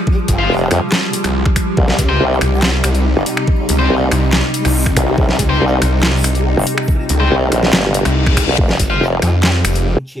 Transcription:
0.00 1.73 F3 medium
0.00 8.54 G3 medium
0.00 1.73 G#3 medium
0.07 kick loud
0.28 0.48 G1 loud
0.28 kick medium
0.28 closed hi-hat medium
0.39 0.51 F4 medium
0.39 0.51 C5 medium
0.39 0.51 F5 medium
0.50 0.69 F1 loud
0.71 0.80 F2 loud
0.71 finger snap medium
0.71 open hi-hat medium
0.92 snare loud
0.92 clap medium
1.13 closed hi-hat medium
1.24 1.44 C2 loud
1.24 finger snap medium
1.24 closed hi-hat soft
1.46 finger snap medium
1.46 kick loud
1.56 finger snap medium
1.56 kick medium
1.56 open hi-hat medium
1.77 1.97 C2 loud
1.77 8.54 C3 medium
1.77 8.54 D#4 loud
1.77 kick loud
1.88 snare soft
1.98 2.18 C#2 loud
1.98 kick medium
1.98 closed hi-hat medium
2.09 2.22 C4 medium
2.09 2.22 G4 medium
2.09 2.22 C5 medium
2.20 2.39 C2 loud
2.41 2.82 C2 loud
2.41 finger snap medium
2.41 open hi-hat medium
2.62 snare loud
2.62 clap medium
2.84 3.14 C2 loud
2.84 finger snap medium
2.84 closed hi-hat medium
2.95 closed hi-hat soft
3.16 3.25 G1 loud
3.26 open hi-hat medium
3.37 finger snap medium
3.47 kick loud
3.69 3.88 C#2 loud
3.69 closed hi-hat medium
3.79 3.92 C4 medium
3.79 3.92 G4 medium
3.79 3.92 C5 medium
3.90 4.10 C2 loud
4.11 4.42 C2 loud
4.11 finger snap medium
4.11 open hi-hat medium
4.33 snare loud
4.33 clap medium
4.54 closed hi-hat medium
4.65 4.95 C2 medium
4.65 finger snap medium
4.65 closed hi-hat soft
4.86 finger snap medium
4.86 kick loud
4.96 5.16 C2 medium
4.96 finger snap medium
4.96 kick medium
4.96 open hi-hat loud
5.18 5.37 C2 loud
5.18 kick loud
5.29 snare soft
5.39 5.59 C#2 loud
5.39 kick medium
5.39 closed hi-hat medium
5.50 5.62 C4 medium
5.50 5.62 G4 medium
5.50 5.62 C5 medium
5.60 5.80 C2 loud
5.82 6.22 C2 loud
5.82 finger snap medium
5.82 open hi-hat medium
6.03 snare loud
6.03 clap medium
6.24 6.55 C2 loud
6.24 finger snap medium
6.24 closed hi-hat medium
6.35 closed hi-hat soft
6.56 6.65 G1 loud
6.67 open hi-hat loud
6.78 finger snap medium
6.88 kick loud
7.09 7.29 C#2 loud
7.09 closed hi-hat medium
7.20 7.32 C4 medium
7.20 7.32 G4 medium
7.20 7.32 C5 medium
7.30 7.50 C2 loud
7.52 7.71 A#1 loud
7.52 finger snap medium
7.52 open hi-hat medium
7.63 snare soft
7.73 8.03 G1 medium
7.73 snare loud
7.73 clap medium
7.73 reverse cymbal medium
7.94 closed hi-hat medium
8.05 8.46 C2 medium
8.05 finger snap medium
8.05 closed hi-hat soft
8.26 finger snap medium
8.26 kick loud
8.37 finger snap medium
8.37 kick medium
8.37 open hi-hat loud
8.48 8.56 C2 loud
8.58 8.78 F1 loud
8.58 9.99 G3 medium
8.58 9.99 G#3 medium
8.58 9.99 F4 medium
8.58 kick loud
8.69 snare soft
8.79 8.99 G1 loud
8.79 kick medium
8.79 closed hi-hat medium
8.90 9.02 F4 medium
8.90 9.02 C5 medium
8.90 9.02 F5 medium
9.01 9.20 F1 loud
9.22 9.63 F2 loud
9.22 finger snap soft
9.22 open hi-hat medium
9.43 snare loud
9.43 clap medium
9.65 9.95 F1 loud
9.65 finger snap medium
9.65 closed hi-hat medium
9.76 closed hi-hat soft

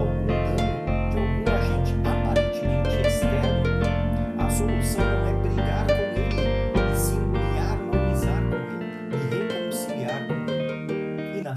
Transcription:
0.00 0.70 F1 loud
0.00 1.42 F1 soft
0.00 1.42 F2 medium
0.00 1.46 D#3 medium
0.00 0.27 A3 medium
0.00 0.28 F4 medium
0.00 0.30 F4 medium
0.00 0.58 C5 medium
0.00 0.29 D#5 medium
0.27 0.67 A3 medium
0.27 1.17 A3 soft
0.27 0.86 C4 soft
0.27 0.68 F4 medium
0.27 1.47 F4 medium
0.27 0.68 D#5 medium
0.58 1.13 F5 loud
0.86 1.37 F1 medium
0.86 1.26 A3 medium
0.86 1.52 C4 medium
0.86 1.27 F4 medium
0.86 1.27 D#5 medium
1.17 2.04 A3 medium
1.45 3.18 F1 medium
1.45 2.46 F1 medium
1.45 3.19 F2 medium
1.45 3.21 F3 medium
1.45 1.85 A#3 medium
1.45 2.06 F4 medium
1.45 1.85 A#4 medium
1.45 2.37 A#4 medium
1.45 1.86 D5 medium
2.04 2.92 A3 medium
2.04 2.44 A#3 medium
2.04 2.62 D4 medium
2.04 3.22 F4 medium
2.04 2.45 A4 medium
2.04 2.45 D5 medium
2.36 2.84 D5 loud
2.63 3.14 F1 medium
2.63 3.03 A#3 medium
2.63 3.81 D4 medium
2.63 3.04 A4 medium
2.63 3.04 D5 medium
2.85 3.04 C5 medium
2.93 3.80 A3 medium
3.04 3.43 D5 medium
3.22 4.95 F1 medium
3.22 4.22 F1 loud
3.22 4.95 F2 medium
3.22 4.98 F3 medium
3.22 3.62 A#3 medium
3.22 3.82 F4 medium
3.22 3.62 A4 medium
3.22 3.63 D5 medium
3.43 3.61 C5 medium
3.65 3.83 A#4 medium
3.81 4.67 A3 medium
3.81 4.21 A#3 medium
3.81 4.39 D4 medium
3.81 4.98 F4 medium
3.81 4.21 A4 medium
3.81 4.22 D5 medium
3.81 4.67 D5 medium
4.40 4.90 F1 medium
4.40 4.79 A#3 medium
4.40 5.58 D4 medium
4.40 4.80 A4 medium
4.40 4.80 D5 medium
4.68 5.04 A3 medium
4.97 6.71 G1 medium
4.97 5.98 G1 medium
4.97 6.71 G2 medium
4.97 6.74 F3 medium
4.97 5.38 G3 medium
4.97 5.38 F4 medium
4.97 5.57 G4 medium
4.97 5.84 A#4 medium
4.97 5.39 D5 medium
5.57 5.97 G3 medium
5.57 6.45 A#3 medium
5.57 6.16 D4 medium
5.57 5.97 F4 medium
5.57 6.74 G4 medium
5.57 5.98 D5 medium
5.89 6.37 D5 loud
6.15 6.66 G1 medium
6.15 6.55 G3 medium
6.15 6.31 C4 medium
6.15 6.56 F4 medium
6.15 6.56 D5 medium
6.31 7.34 D4 medium
6.38 6.77 C5 medium
6.46 7.33 A#3 medium
6.73 8.48 G1 soft
6.73 7.75 G1 loud
6.73 8.48 G2 medium
6.73 8.51 F3 medium
6.73 7.14 G3 medium
6.73 7.14 F4 medium
6.73 7.34 G4 medium
6.73 8.20 A#4 medium
6.73 7.15 D5 medium
7.32 7.73 G3 medium
7.32 8.21 A#3 medium
7.32 7.92 D4 medium
7.32 7.74 F4 medium
7.32 7.74 G4 medium
7.32 8.59 G4 medium
7.92 8.20 C2 medium
7.92 8.33 G3 medium
7.92 8.58 D4 medium
7.92 8.33 F4 medium
7.92 8.33 D5 medium
8.22 8.49 A#1 medium
8.22 8.58 A#3 medium
8.51 10.25 A#1 soft
8.51 10.26 A#2 soft
8.51 9.10 F3 medium
8.51 8.92 D4 medium
8.51 8.91 A4 medium
8.51 8.92 A#4 medium
8.81 9.40 A3 soft
9.10 10.29 F3 soft
9.10 9.51 D4 soft
9.10 9.51 A4 soft
9.10 9.31 A4 medium
9.10 9.52 A#4 soft
9.31 9.52 A#4 medium
9.41 10.36 A3 soft
9.50 9.88 C5 medium
9.70 10.11 A#3 medium
9.70 10.10 D4 soft
9.70 10.10 A4 soft
9.89 10.08 D5 medium
10.08 10.46 D#5 medium
10.29 11.43 D#2 soft
10.29 11.43 D#3 soft
10.29 11.43 D#3 medium
10.29 10.69 G3 soft
10.29 10.69 D#4 soft
10.29 10.70 A#4 medium
10.48 10.69 C5 medium
10.60 11.17 D#4 soft
10.69 10.87 A#4 medium
10.88 11.28 G3 soft
10.88 11.43 A#3 soft
10.88 11.29 D#4 soft
10.88 11.43 G4 medium
10.88 11.29 A#4 soft
11.18 11.43 D#4 soft

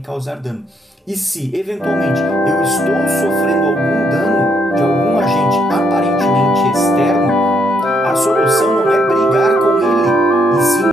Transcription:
1.80 2.66 G2 soft
1.80 2.31 E3 soft
1.80 2.31 C4 soft
1.80 2.31 G4 soft
1.80 2.32 E5 soft
2.29 2.80 G3 soft
2.29 2.80 E4 soft
2.29 2.79 C5 soft
2.29 2.80 G5 soft
2.78 3.64 G2 soft
2.78 3.29 E3 soft
2.78 3.30 C4 soft
2.78 3.29 G4 soft
2.78 3.28 E5 soft
3.26 3.75 G3 soft
3.26 3.75 E4 soft
3.26 3.75 C5 soft
3.26 3.74 G5 soft
3.74 4.59 G2 soft
3.74 4.25 E3 soft
3.74 4.25 C4 soft
3.74 4.26 G4 soft
3.74 4.24 E5 soft
4.22 4.71 G3 soft
4.22 4.70 E4 soft
4.22 4.71 C5 soft
4.22 4.70 G5 soft
4.70 5.57 G2 medium
4.70 5.22 F3 soft
4.70 5.21 D4 soft
4.70 5.22 D5 soft
4.70 5.21 F5 soft
5.19 5.72 G3 soft
5.19 5.71 B3 soft
5.19 5.72 B4 soft
5.19 5.71 G5 soft
5.69 6.60 G2 medium
5.69 6.22 F3 soft
5.69 6.23 D4 soft
5.69 6.23 D5 soft
5.69 6.21 F5 soft
6.19 6.73 G3 soft
6.19 6.72 B3 soft
6.19 6.73 B4 soft
6.19 6.72 G5 soft
6.72 7.70 G2 soft
6.72 7.29 F3 soft
6.72 7.29 D4 soft
6.72 7.31 D5 soft
6.72 7.27 F5 soft
7.26 7.82 G3 soft
7.26 7.82 B3 soft
7.26 7.83 B4 soft
7.26 7.56 G5 soft
7.81 8.72 C3 soft
7.81 8.10 G4 soft
7.81 8.12 G5 soft
7.81 8.07 E6 soft
8.06 8.37 E4 soft
8.06 8.32 C6 soft
8.10 8.37 E5 soft
8.30 8.86 A4 medium
8.30 8.59 E6 soft
8.35 8.61 G4 soft
8.35 8.62 G5 soft
8.57 8.83 E4 soft
8.57 8.85 E5 soft
8.57 8.82 C6 soft
8.82 9.70 C3 soft
8.82 9.10 G4 soft
8.82 9.83 G4 soft
8.82 9.12 G5 soft
8.82 9.10 E6 soft
9.08 9.35 E4 soft
9.08 9.35 E5 soft
9.08 9.34 C6 soft
9.32 9.60 G4 soft
9.32 9.59 G5 soft
9.32 9.58 E6 soft
9.56 9.82 E4 soft
9.56 9.81 E5 soft
9.56 9.80 C6 soft
9.81 10.71 G2 soft
9.81 10.09 B3 soft
9.81 10.83 F4 medium
9.81 10.07 G#5 soft
9.81 10.07 D6 soft
10.05 10.34 D4 soft
10.05 10.33 G5 soft
10.05 10.31 B5 soft
10.30 10.59 B3 soft
10.30 10.58 G#5 soft
10.30 10.58 D6 soft
10.56 10.83 D4 soft
10.56 10.82 G5 soft
10.56 10.80 B5 soft
10.81 10.91 C3 soft
10.81 10.91 E4 medium
10.81 10.91 E4 soft
10.81 10.91 G5 soft
10.81 10.91 E6 soft

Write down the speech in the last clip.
causar dano. E se eventualmente eu estou sofrendo algum dano de algum agente aparentemente externo, a solução não é brigar com ele, e sim